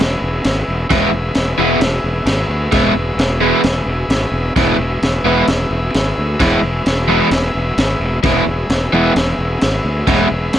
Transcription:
Already playing: transistor combo organ G#4 B4 E5
0.00 fingered electric bass E1, snare, crash
0.22 fingered electric bass E1
0.44 fingered electric bass G#1, snare, crash
0.68 fingered electric bass E1
0.90 fingered electric bass E1, overdriven electric guitar E3 G#3 B3 E4, transistor combo organ G#4 B4 E5, kick, snare, crash
1.12 fingered electric bass E1
1.35 fingered electric bass E1, snare, crash
1.58 fingered electric bass E1, overdriven electric guitar E3 G#3 B3 E4
1.80 fingered electric bass E1, snare, crash
2.04 fingered electric bass E1
2.25 fingered electric bass G#1, snare, crash
2.49 fingered electric bass D2
2.72 fingered electric bass E1, overdriven electric guitar E3 G#3 B3 E4, kick, snare, crash
2.95 fingered electric bass E1
3.17 fingered electric bass E1, snare, crash
3.41 overdriven electric guitar E3 G#3 B3 E4
3.64 fingered electric bass E1, snare, crash
3.86 fingered electric bass E1
4.09 fingered electric bass G#1, snare, crash
4.32 fingered electric bass E1
4.55 fingered electric bass E1, overdriven electric guitar E3 G#3 B3 E4, transistor combo organ G#4 B4 E5, kick, snare, crash
4.78 fingered electric bass E1
5.02 fingered electric bass E1, snare, crash
5.24 fingered electric bass E1, overdriven electric guitar E3 G#3 B3 E4
5.48 fingered electric bass E1, snare, crash
5.71 fingered electric bass E1
5.94 fingered electric bass G#1, snare, crash
6.18 fingered electric bass D2
6.40 fingered electric bass E1, overdriven electric guitar E3 G#3 B3 E4, kick, snare, crash
6.63 fingered electric bass E1
6.86 fingered electric bass E1, snare, crash
7.08 overdriven electric guitar E3 G#3 B3 E4
7.31 fingered electric bass E1, snare, crash
7.55 fingered electric bass E1
7.78 fingered electric bass G#1, snare, crash
8.00 fingered electric bass E1
8.23 fingered electric bass E1, overdriven electric guitar E3 G#3 B3 E4, transistor combo organ G#4 B4 E5, kick, snare, crash
8.47 fingered electric bass E1
8.69 fingered electric bass E1, snare, crash
8.93 fingered electric bass E1, overdriven electric guitar E3 G#3 B3 E4
9.16 fingered electric bass E1, snare, crash
9.39 fingered electric bass E1
9.61 fingered electric bass G#1, snare, crash
9.85 fingered electric bass D2
10.07 fingered electric bass E1, overdriven electric guitar E3 G#3 B3 E4, kick, snare, crash
10.32 fingered electric bass E1
10.53 snare, crash

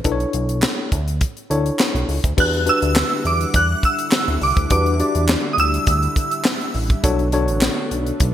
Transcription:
0.04 analog synth bass B1, tine electric piano D4 E4 A4 B4, kick, closed hi-hat
0.12 tine electric piano C#5
0.20 closed hi-hat
0.33 analog synth bass B1, closed hi-hat
0.49 closed hi-hat
0.62 snare, clap
0.92 analog synth bass D2, kick, closed hi-hat
1.08 closed hi-hat
1.21 kick, closed hi-hat
1.37 closed hi-hat
1.50 analog synth bass D2, tine electric piano D4 E4 A4 C#5, closed hi-hat
1.66 closed hi-hat
1.79 snare, clap
1.95 analog synth bass B1, closed hi-hat
2.09 analog synth bass C#2, open hi-hat
2.24 analog synth bass D2, kick, closed hi-hat
2.37 analog synth bass E2, analog synth pad D3 G3 E4 F#5, tine electric piano D4 F#4 G4 B4, synth bell F#6, kick, crash
2.53 closed hi-hat
2.66 tine electric piano D4 F#4 G4 B4, synth bell E6, closed hi-hat
2.82 analog synth bass D2, closed hi-hat
2.96 snare, clap
3.25 analog synth bass E2, synth bell D6, closed hi-hat
3.41 closed hi-hat
3.54 analog synth bass E2, synth bell F#6, kick, closed hi-hat
3.83 synth bell E6, kick, closed hi-hat
3.99 closed hi-hat
4.12 snare, clap
4.28 analog synth bass D2, closed hi-hat
4.42 analog synth bass C2, synth bell D6, open hi-hat
4.57 analog synth bass D2, kick, closed hi-hat
4.70 analog synth bass E2, tine electric piano D4 F#4 G4 B4, synth bell D6, kick, closed hi-hat
4.86 closed hi-hat
5.00 tine electric piano D4 F#4 G4 D5, closed hi-hat
5.15 analog synth bass E2, closed hi-hat
5.29 snare, clap
5.53 synth bell D#6
5.58 analog synth bass D2, synth bell E6, closed hi-hat
5.74 closed hi-hat
5.87 analog synth bass D2, kick, closed hi-hat
6.03 closed hi-hat
6.16 kick, closed hi-hat
6.31 closed hi-hat
6.45 snare, clap
6.61 closed hi-hat
6.74 analog synth bass A1, open hi-hat
6.90 kick, closed hi-hat
7.03 analog synth bass B1, analog synth pad D3 A3 B3 D4, tine electric piano D4 F#4 A4 C#5, kick, closed hi-hat
7.19 closed hi-hat
7.32 tine electric piano D4 F#4 A4 C#5, closed hi-hat
7.48 analog synth bass A1, closed hi-hat
7.61 snare, clap
7.91 analog synth bass B1, closed hi-hat
8.07 closed hi-hat
8.20 analog synth bass B1, kick, closed hi-hat

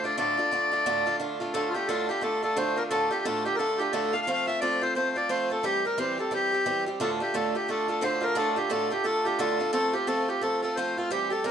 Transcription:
0.04 steel-string acoustic guitar D3 A3 D4 F4, accordion D5
0.17 steel-string acoustic guitar D2 A2 D3 A3 D4 F4, accordion D5
0.38 steel-string acoustic guitar D3 A3 D4 F4
0.51 steel-string acoustic guitar D3 A3 D4 F4
0.72 steel-string acoustic guitar D3 A3 D4 F4
0.86 steel-string acoustic guitar D2 A2 D3 A3 D4 F4
1.06 steel-string acoustic guitar D3 A3 D4 F4
1.19 steel-string acoustic guitar D3 A3 D4 F4
1.40 steel-string acoustic guitar D3 A3 D4 F4
1.54 steel-string acoustic guitar D2 A2 D3 A3 D4 F4, accordion A4
1.69 accordion F4
1.74 steel-string acoustic guitar D3 A3 D4 F4, accordion G4
1.88 steel-string acoustic guitar D2 A2 D3 A3 D4 F4, accordion A4
2.09 steel-string acoustic guitar D3 A3 D4 F4, accordion G4
2.21 steel-string acoustic guitar D3 A3 D4 F4, accordion A4
2.43 steel-string acoustic guitar D3 A3 D4 F4, accordion A4
2.56 steel-string acoustic guitar D2 A2 D3 A3 D4 F4, accordion C5
2.76 steel-string acoustic guitar D3 A3 D4 F4, accordion A#4
2.90 steel-string acoustic guitar D2 A2 D3 A3 D4 F4, accordion A4
3.11 steel-string acoustic guitar D3 A3 D4 F4, accordion G4
3.25 steel-string acoustic guitar D2 A2 D3 A3 D4 F4, accordion A4
3.45 steel-string acoustic guitar D3 A3 D4 F4, accordion G4
3.55 steel-string acoustic guitar D3, accordion A4 A#4
3.59 steel-string acoustic guitar A3 D4 F4
3.78 steel-string acoustic guitar D3 A3 D4 F4, accordion G4
3.92 steel-string acoustic guitar D2 A2 D3 A3 D4 F4, accordion A4
4.13 steel-string acoustic guitar D3 A3 D4 F4, accordion F5
4.22 accordion F5
4.27 steel-string acoustic guitar F3 A3 C4 F4
4.33 accordion F5
4.47 steel-string acoustic guitar A3 C4 F4, accordion E5
4.61 steel-string acoustic guitar F3 A3 C4 F4, accordion D5
4.81 steel-string acoustic guitar A3 C4 F4, accordion C5
4.95 steel-string acoustic guitar F3 A3 C4 F4, accordion C5
5.16 steel-string acoustic guitar A3 C4 F4, accordion D5
5.29 steel-string acoustic guitar F3 A3 C4 F4, accordion C5
5.50 steel-string acoustic guitar A3 C4 F4, accordion A4
5.63 steel-string acoustic guitar E3 G3 C4 G4, accordion G4
5.85 steel-string acoustic guitar G3 C4 G4, accordion A#4
5.98 steel-string acoustic guitar E3 G3 C4 G4, accordion C5
6.18 steel-string acoustic guitar G3 C4 G4, accordion A4
6.31 steel-string acoustic guitar E3 G3 C4 G4, accordion G4
6.52 steel-string acoustic guitar G3 C4 G4
6.66 steel-string acoustic guitar E3 G3 C4 G4
6.86 steel-string acoustic guitar G3 C4 G4
7.00 steel-string acoustic guitar D2 A2 D3 A3 D4 F4, accordion A4
7.20 steel-string acoustic guitar D3 A3 D4 F4, accordion G4
7.34 steel-string acoustic guitar D2 A2 D3 A3 D4 F4, accordion A4
7.55 steel-string acoustic guitar D3 A3 D4 F4, accordion G4
7.68 steel-string acoustic guitar D3 A3 D4 F4, accordion A4
7.88 steel-string acoustic guitar D3 A3 D4 F4, accordion A4
8.01 steel-string acoustic guitar D2 A2 D3 A3 D4 F4, accordion C5
8.21 steel-string acoustic guitar D3 A3 D4 F4, accordion A#4
8.35 steel-string acoustic guitar D2 A2 D3 A3 D4 F4, accordion A4
8.56 steel-string acoustic guitar D3 A3 D4 F4, accordion G4
8.70 steel-string acoustic guitar D2 A2 D3 A3 D4 F4, accordion A4
8.90 steel-string acoustic guitar D3 A3 D4 F4, accordion G4
9.04 steel-string acoustic guitar D3 A3 D4 F4, accordion A4
9.25 steel-string acoustic guitar D3 A3 D4 F4, accordion G4
9.39 steel-string acoustic guitar D2 A2 D3 A3 D4 F4, accordion A4
9.60 steel-string acoustic guitar D3 A3 D4 F4
9.73 steel-string acoustic guitar F3 A3 C4 F4, accordion A4
9.93 steel-string acoustic guitar A3 C4 F4, accordion G4
10.07 steel-string acoustic guitar F3 A3 C4 F4, accordion A4
10.28 steel-string acoustic guitar A3 C4 F4, accordion G4
10.41 steel-string acoustic guitar F3 A3 C4 F4, accordion A4
10.62 steel-string acoustic guitar A3 C4 F4, accordion A4
10.76 steel-string acoustic guitar F3 A3 C4 F4, accordion C5
10.97 steel-string acoustic guitar A3 C4 F4, accordion F4
11.10 steel-string acoustic guitar E3 G3 C4 G4, accordion G4
11.30 steel-string acoustic guitar G3 C4 G4, accordion A4
11.44 steel-string acoustic guitar E3 G3 C4 G4, accordion A#4

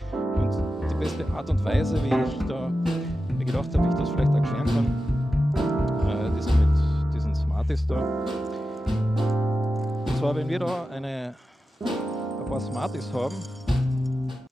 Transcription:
Already playing: grand piano F3 A3 B3 E4
0.12 grand piano G3 A3 C4 D4 E4, brush sweep
0.36 upright bass G2
0.58 upright bass F2
0.81 upright bass D#2
1.04 upright bass E2, snare
1.27 upright bass F2
1.50 upright bass G2
1.65 grand piano A3 B3 D4
1.73 upright bass G#2
1.95 upright bass A2, brush sweep, snare
2.11 upright bass C3
2.26 upright bass E3
2.40 upright bass G3
2.63 upright bass F3
2.85 upright bass E3, snare
3.08 upright bass G2
3.29 upright bass C3
3.46 snare
3.54 upright bass E3
3.75 upright bass F3, grand piano G3 A3 A#3 D4 F4, brush sweep
3.98 upright bass E3
4.18 upright bass D3
4.43 upright bass C3
4.65 upright bass A#2, snare
4.87 upright bass B2
5.08 upright bass C3
5.32 upright bass D3
5.54 upright bass E3, grand piano G3 A3 A#3 D4, brush sweep, snare
5.59 grand piano E4
5.79 upright bass C3
6.02 upright bass G2
6.27 upright bass E2
6.46 upright bass D2, snare
7.37 brush sweep
7.89 grand piano G3
7.93 grand piano A3 C4
7.99 grand piano E4 F4
8.26 snare
8.86 upright bass A2, snare
9.16 grand piano C4 D4 F4 G4, brush sweep, snare
10.06 upright bass C3, snare
10.66 snare
10.95 brush sweep
11.81 grand piano G#3 A#3
11.85 grand piano C4 D4, snare
11.90 grand piano F4
12.46 upright bass G#2
12.75 brush sweep
13.67 upright bass C3, snare
14.28 snare

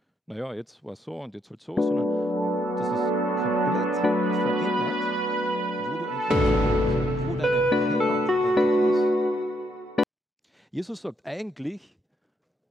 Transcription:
1.77 analog synth pad F#3 B3 D4 A4, synth keys A3 D4 F#4 B4
4.04 synth keys A3 D4 F#4 B4, analog synth pad B4
6.02 analog synth pad A4
6.30 synth keys A3 D4 F#4 B4, soft synth lead A4, impact
7.44 soft synth lead B4
7.72 synth keys A3 D4 F#4 B4
8.00 soft synth lead A4
8.29 soft synth lead F#4
8.57 synth keys A3 D4 F#4 B4
9.98 synth keys A3 D4 F#4 B4

